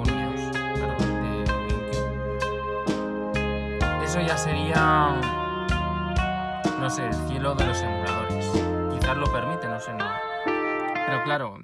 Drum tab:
HH |x-xxx-xxx-x-x-x-|x-x-x-x-x-x-x-x-|x-xxx-xx--------|
SD |----o-------o---|----o-------o---|----o-----------|
BD |o-----oo--------|o-------o-o-----|o-----oo--------|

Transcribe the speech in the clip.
1 y 2, perdón, de GameCube eso ya sería, no sé, el cielo de los emuladores. Quizás lo permite, no sé, no. Pero claro,